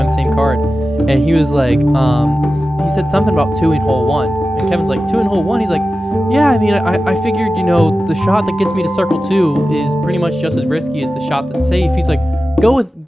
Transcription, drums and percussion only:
0.28 kendang slap soft
0.45 kendang slap soft
0.64 kendang slap soft
0.64 kendang low medium
1.00 kendang high medium
1.00 kendang low medium
1.18 kendang slap soft
1.35 kendang slap soft
1.52 kendang slap soft
1.70 kendang low medium
1.90 kendang slap soft
2.06 kendang low medium
2.25 kendang slap soft
2.44 kendang high medium
2.60 kendang slap soft
2.79 kendang high medium
2.98 kendang slap soft
3.17 kendang slap soft
3.17 kendang high medium
3.34 kendang slap soft
3.52 kendang slap soft
3.52 kendang low medium
3.88 kendang low soft
4.25 kendang slap soft
4.42 kendang slap soft
4.59 kendang low medium
4.79 kendang slap soft
4.96 kendang high medium
4.96 kendang low medium
5.16 kendang slap soft
5.35 kendang high medium
5.55 kendang slap soft
5.73 kendang high medium
5.93 kendang slap soft
6.12 kendang slap soft
6.53 kendang low medium
6.94 kendang high medium
6.94 kendang low medium
7.15 kendang slap soft
7.35 kendang slap soft
7.56 kendang slap soft
7.78 kendang low medium
7.99 kendang slap soft
8.22 kendang low medium
8.43 kendang slap soft
8.65 kendang high medium
8.88 kendang slap soft
9.10 kendang high medium
9.32 kendang slap soft
9.56 kendang slap soft
9.56 kendang high medium
9.80 kendang slap soft
10.03 kendang slap soft
10.51 kendang low medium
10.76 kendang slap soft
11.02 kendang slap soft
11.28 kendang slap soft
11.55 kendang high medium
11.81 kendang slap soft
12.08 kendang low medium
12.33 kendang slap soft
12.58 kendang slap soft
12.58 kendang high medium

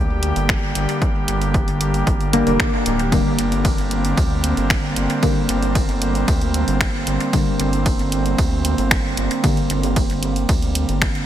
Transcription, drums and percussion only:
0.23 closed hi-hat medium
0.36 closed hi-hat soft
0.49 finger snap medium
0.49 kick loud
0.49 closed hi-hat soft
0.75 closed hi-hat medium
0.89 closed hi-hat soft
1.02 kick loud
1.02 closed hi-hat soft
1.28 closed hi-hat medium
1.42 closed hi-hat soft
1.54 kick loud
1.54 closed hi-hat soft
1.68 closed hi-hat soft
1.81 closed hi-hat medium
1.94 closed hi-hat soft
2.07 kick loud
2.07 closed hi-hat soft
2.21 closed hi-hat soft
2.33 closed hi-hat medium
2.47 closed hi-hat soft
2.60 finger snap medium
2.60 kick loud
2.60 closed hi-hat soft
2.86 closed hi-hat medium
2.99 closed hi-hat soft
3.12 kick loud
3.12 closed hi-hat soft
3.12 ride medium
3.39 closed hi-hat medium
3.52 closed hi-hat soft
3.65 kick loud
3.65 closed hi-hat soft
3.65 ride medium
3.78 closed hi-hat soft
3.91 closed hi-hat medium
4.05 closed hi-hat soft
4.17 kick loud
4.17 closed hi-hat soft
4.17 ride medium
4.44 closed hi-hat medium
4.57 closed hi-hat soft
4.70 finger snap medium
4.70 kick loud
4.70 closed hi-hat soft
4.70 ride medium
4.96 closed hi-hat medium
5.10 closed hi-hat soft
5.23 kick loud
5.23 closed hi-hat soft
5.23 ride medium
5.49 closed hi-hat medium
5.62 closed hi-hat soft
5.75 kick loud
5.75 closed hi-hat soft
5.75 ride medium
5.89 closed hi-hat soft
6.02 closed hi-hat medium
6.15 closed hi-hat soft
6.28 kick loud
6.28 closed hi-hat soft
6.28 ride medium
6.41 closed hi-hat soft
6.54 closed hi-hat medium
6.68 closed hi-hat soft
6.81 finger snap medium
6.81 kick loud
6.81 closed hi-hat soft
6.81 ride medium
7.07 closed hi-hat medium
7.20 closed hi-hat soft
7.33 kick loud
7.33 closed hi-hat soft
7.33 ride medium
7.60 closed hi-hat medium
7.73 closed hi-hat soft
7.86 kick loud
7.86 closed hi-hat soft
7.86 ride medium
7.99 closed hi-hat soft
8.12 closed hi-hat medium
8.26 closed hi-hat soft
8.38 kick loud
8.38 closed hi-hat soft
8.38 ride medium
8.65 closed hi-hat medium
8.78 closed hi-hat soft
8.91 finger snap medium
8.91 kick loud
8.91 closed hi-hat soft
8.91 ride medium
9.17 closed hi-hat medium
9.31 closed hi-hat soft
9.44 kick loud
9.44 closed hi-hat medium
9.44 ride medium
9.57 closed hi-hat soft
9.70 closed hi-hat medium
9.83 closed hi-hat soft
9.96 kick loud
9.96 closed hi-hat medium
9.96 ride medium
10.10 closed hi-hat soft
10.23 closed hi-hat medium
10.36 closed hi-hat soft
10.49 kick loud
10.49 closed hi-hat medium
10.49 ride medium
10.62 closed hi-hat soft
10.75 closed hi-hat medium
10.89 closed hi-hat soft
11.02 finger snap medium
11.02 kick loud
11.02 closed hi-hat soft
11.02 ride medium
11.15 closed hi-hat soft

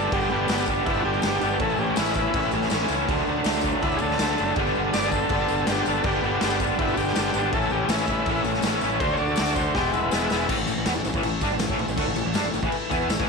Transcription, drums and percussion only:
0.02 tambourine soft
0.12 kick loud
0.12 crash medium
0.20 tambourine soft
0.30 tambourine soft
0.48 snare loud
0.48 tambourine medium
0.48 crash medium
0.58 snare soft
0.58 tambourine medium
0.66 kick medium
0.66 tambourine medium
0.86 kick loud
0.86 crash medium
0.94 tambourine soft
1.13 tambourine soft
1.22 snare loud
1.22 tambourine medium
1.22 crash medium
1.41 tambourine medium
1.51 tambourine soft
1.60 kick loud
1.60 crash medium
1.70 tambourine soft
1.77 tambourine soft
1.96 snare loud
1.96 tambourine loud
1.96 crash medium
2.05 tambourine medium
2.14 kick medium
2.14 tambourine medium
2.34 kick loud
2.34 crash medium
2.43 tambourine soft
2.51 tambourine medium
2.62 snare soft
2.62 tambourine soft
2.70 snare loud
2.70 tambourine medium
2.70 crash medium
2.79 tambourine soft
2.88 tambourine medium
3.08 kick loud
3.08 tambourine soft
3.08 crash medium
3.18 tambourine soft
3.27 tambourine soft
3.44 snare loud
3.44 tambourine medium
3.44 crash medium
3.53 snare soft
3.53 tambourine medium
3.61 kick medium
3.61 tambourine medium
3.71 tambourine soft
3.82 kick loud
3.82 tambourine soft
3.82 crash medium
3.91 tambourine soft
3.99 tambourine medium
4.10 snare soft
4.10 tambourine soft
4.19 snare loud
4.19 tambourine loud
4.19 crash medium
4.29 tambourine soft
4.38 tambourine medium
4.48 tambourine soft
4.56 kick loud
4.56 crash medium
4.66 tambourine soft
4.75 tambourine soft
4.93 snare loud
4.93 tambourine loud
4.93 crash medium
5.02 snare soft
5.02 tambourine medium
5.12 kick medium
5.12 tambourine medium
5.29 kick loud
5.29 crash medium
5.39 tambourine soft
5.48 tambourine medium
5.58 tambourine soft
5.67 snare loud
5.67 tambourine loud
5.67 crash medium
5.76 tambourine soft
5.86 tambourine medium
5.95 tambourine soft
6.04 kick loud
6.04 crash medium
6.13 tambourine soft
6.24 tambourine soft
6.41 snare loud
6.41 tambourine loud
6.41 crash medium
6.50 snare soft
6.50 tambourine medium
6.60 kick medium
6.60 tambourine medium
6.79 kick loud
6.79 crash medium
6.88 tambourine soft
6.97 tambourine medium
7.06 snare soft
7.06 tambourine soft
7.15 snare loud
7.15 tambourine loud
7.15 crash medium
7.34 tambourine medium
7.53 kick loud
7.53 crash medium
7.62 tambourine soft
7.70 tambourine soft
7.89 snare loud
7.89 tambourine loud
7.89 crash medium
7.98 snare soft
7.98 tambourine medium
8.07 kick medium
8.07 tambourine medium
8.26 kick loud
8.26 crash medium
8.35 tambourine soft
8.44 tambourine medium
8.54 snare soft
8.62 snare loud
8.62 tambourine loud
8.62 crash medium
8.81 tambourine medium
8.91 tambourine soft
9.00 kick loud
9.00 tambourine soft
9.00 crash medium
9.08 tambourine soft
9.17 tambourine soft
9.28 tambourine soft
9.36 snare loud
9.36 tambourine loud
9.36 crash medium
9.45 snare soft
9.45 tambourine medium
9.56 kick medium
9.56 tambourine medium
9.65 tambourine soft
9.75 kick loud
9.75 snare medium
9.75 tambourine soft
9.84 tambourine soft
9.94 tambourine medium
10.11 snare loud
10.11 tambourine loud
10.21 tambourine soft
10.30 snare loud
10.30 tambourine medium
10.49 kick loud
10.49 crash loud
10.49 tambourine soft
10.49 crash medium
10.58 tambourine soft
10.67 tambourine medium
10.67 crash medium
10.86 snare loud
10.86 tambourine medium
10.86 crash medium
10.96 tambourine soft
11.04 tambourine medium
11.04 crash medium
11.14 kick loud
11.23 tambourine soft
11.23 crash medium
11.41 kick loud
11.41 tambourine medium
11.41 crash medium
11.59 snare loud
11.59 tambourine medium
11.59 crash medium
11.70 kick loud
11.79 tambourine soft
11.79 crash medium
11.88 tambourine medium
11.97 kick loud
11.97 tambourine soft
11.97 crash loud
12.07 tambourine soft
12.16 tambourine medium
12.16 crash medium
12.34 snare loud
12.34 tambourine medium
12.34 crash medium
12.53 tambourine medium
12.53 crash medium
12.63 kick loud
12.72 tambourine soft
12.72 crash medium
12.91 kick loud
12.91 tambourine medium
12.91 crash medium
13.10 snare loud
13.10 tambourine medium
13.10 crash medium
13.20 kick loud

